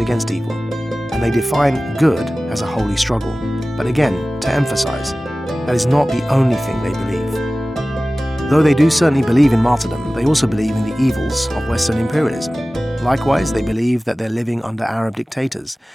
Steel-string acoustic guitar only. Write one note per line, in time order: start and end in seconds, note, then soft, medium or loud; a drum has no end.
0.08 0.28 E3 medium
0.08 0.29 A3 medium
0.08 0.28 C4 medium
0.08 0.27 E4 medium
0.28 0.49 A3 soft
0.28 0.49 C4 soft
0.28 0.49 E4 medium
0.49 0.70 E3 medium
0.49 0.70 A3 medium
0.49 0.70 C4 medium
0.49 0.70 E4 medium
0.71 1.12 A3 medium
0.71 1.12 C4 medium
0.71 1.11 E4 medium
1.12 1.33 A3 soft
1.12 1.33 C4 soft
1.12 1.32 E4 medium
1.33 muted steel-string acoustic guitar stroke medium
1.53 1.74 G3 soft
1.53 1.74 C4 soft
1.53 1.74 E4 medium
1.74 1.94 C3 medium
1.74 1.95 E3 medium
1.74 1.95 G3 medium
1.74 1.95 C4 medium
1.74 1.94 E4 medium
1.96 2.16 G3 soft
1.96 2.16 C4 soft
1.96 2.16 E4 medium
2.16 2.36 B2 medium
2.16 2.36 D3 medium
2.16 2.37 G#3 medium
2.16 2.36 B3 medium
2.16 2.36 E4 medium
2.37 2.79 D3 medium
2.37 2.78 G#3 medium
2.37 2.78 B3 medium
2.37 2.77 E4 medium
2.78 2.99 G#3 soft
2.78 2.99 B3 soft
2.78 2.98 E4 medium
2.99 muted steel-string acoustic guitar stroke medium
3.21 3.40 A3 soft
3.21 3.41 C4 soft
3.21 3.40 E4 medium
3.41 3.61 E3 medium
3.41 3.61 A3 medium
3.41 3.61 C4 medium
3.41 3.61 E4 medium
3.62 3.82 A3 soft
3.62 3.82 C4 soft
3.62 3.82 E4 soft
3.82 4.02 E3 medium
3.82 4.03 A3 medium
3.82 4.03 C4 medium
3.82 4.02 E4 medium
4.03 4.45 A3 medium
4.03 4.44 C4 medium
4.03 4.44 E4 medium
4.45 4.65 A3 soft
4.45 4.64 C4 soft
4.45 4.65 E4 medium
4.65 muted steel-string acoustic guitar stroke medium
4.86 5.07 G3 soft
4.86 5.06 C4 medium
4.86 5.06 E4 medium
5.07 5.27 C3 medium
5.07 5.27 E3 medium
5.07 5.28 G3 medium
5.07 5.28 C4 medium
5.07 5.27 E4 medium
5.28 5.49 G3 soft
5.28 5.48 C4 soft
5.28 5.48 E4 soft
5.49 5.69 B2 medium
5.49 5.69 D3 medium
5.49 5.69 G#3 medium
5.49 5.69 B3 medium
5.49 5.69 E4 medium
5.70 6.11 D3 medium
5.70 6.11 G#3 medium
5.70 6.11 B3 medium
5.70 6.10 E4 medium
6.12 6.32 G#3 soft
6.12 6.32 B3 soft
6.12 6.31 E4 medium
6.33 muted steel-string acoustic guitar stroke medium
6.53 6.73 A3 soft
6.53 6.73 C4 medium
6.53 6.72 E4 medium
6.73 6.93 E3 medium
6.73 6.93 A3 medium
6.73 6.93 C4 medium
6.73 6.93 E4 medium
6.94 7.14 A3 soft
6.94 7.14 C4 soft
6.94 7.14 E4 medium
7.15 7.35 E3 medium
7.15 7.35 A3 medium
7.15 7.35 C4 medium
7.15 7.34 E4 medium
7.35 7.77 A3 medium
7.35 7.76 C4 medium
7.35 7.75 E4 medium
7.76 7.97 A3 soft
7.76 7.97 C4 soft
7.76 7.96 E4 soft
7.97 muted steel-string acoustic guitar stroke medium
8.19 8.38 G3 soft
8.19 8.38 C4 soft
8.19 8.38 E4 medium
8.38 8.59 C3 medium
8.38 8.59 E3 medium
8.38 8.59 G3 medium
8.38 8.59 C4 medium
8.38 8.58 E4 medium
8.60 8.80 G3 soft
8.60 8.80 C4 soft
8.60 8.80 E4 soft
8.81 9.00 B2 medium
8.81 9.01 D3 medium
8.81 9.01 G#3 medium
8.81 9.01 B3 medium
8.81 9.00 E4 medium
9.02 9.43 D3 medium
9.02 9.43 G#3 medium
9.02 9.42 B3 medium
9.02 9.41 E4 medium
9.42 9.63 G#3 soft
9.42 9.63 B3 soft
9.42 9.62 E4 soft
9.63 muted steel-string acoustic guitar stroke medium
9.84 10.04 A3 soft
9.84 10.04 C4 soft
9.84 10.04 E4 medium
10.04 10.25 E3 medium
10.04 10.25 A3 medium
10.04 10.25 C4 medium
10.04 10.24 E4 medium
10.26 10.45 A3 soft
10.26 10.46 C4 soft
10.26 10.46 E4 soft
10.46 10.66 E3 medium
10.46 10.66 A3 medium
10.46 10.67 C4 medium
10.46 10.66 E4 medium
10.68 11.09 A3 medium
10.68 11.08 C4 medium
10.68 11.07 E4 medium
11.08 11.29 A3 soft
11.08 11.29 C4 soft
11.08 11.28 E4 medium
11.30 muted steel-string acoustic guitar stroke medium
11.50 11.70 G3 soft
11.50 11.71 C4 medium
11.50 11.70 E4 medium
11.70 11.91 C3 medium
11.70 11.91 E3 medium
11.70 11.91 G3 medium
11.70 11.91 C4 medium
11.70 11.90 E4 medium
11.91 12.12 G3 soft
11.91 12.12 C4 soft
11.91 12.12 E4 medium
12.11 12.32 B2 medium
12.11 12.32 D3 medium
12.11 12.32 G#3 medium
12.11 12.32 B3 medium
12.11 12.32 E4 medium
12.33 12.75 D3 medium
12.33 12.74 G#3 medium
12.33 12.74 B3 medium
12.33 12.73 E4 medium
12.74 12.95 G#3 soft
12.74 12.95 B3 soft
12.74 12.94 E4 soft
12.95 muted steel-string acoustic guitar stroke medium
13.15 13.37 A3 soft
13.15 13.36 C4 medium
13.15 13.36 E4 medium
13.37 13.57 E3 medium
13.37 13.58 A3 medium
13.37 13.57 C4 medium
13.37 13.57 E4 medium
13.58 13.73 A3 soft
13.58 13.73 C4 soft
13.58 13.73 E4 soft